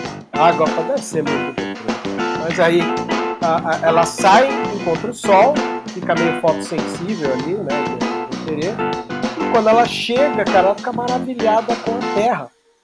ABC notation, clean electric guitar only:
X:1
M:4/4
L:1/16
Q:1/4=98
K:Gmix
V:1 name="Clean electric guitar"
z2 [B,FA] z [B,FA] z3 [B,FB] z4 z [B,FA] z | z2 [B,FA] z [B,FA] z4 [B,FA] z [B,FB] z [B,FA] z [B,FB] | z2 [B,FA] z [B,FA] z3 [B,FB] z6 [B,FA] | z2 [B,FA] z [B,FA] z4 [B,FA] z [B,FB] z [B,FA] z [B,FB] |
z2 [B,FA] z [B,FA] z8 z [B,FA] z |]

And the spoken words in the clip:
Água pra... deve ser muito deprê, cara. Mas aí a, a, ela sai, encontra o sol, fica meio fotossensível ali, né? De não, não querer. E quando ela chega, cara, ela fica maravilhada com a Terra.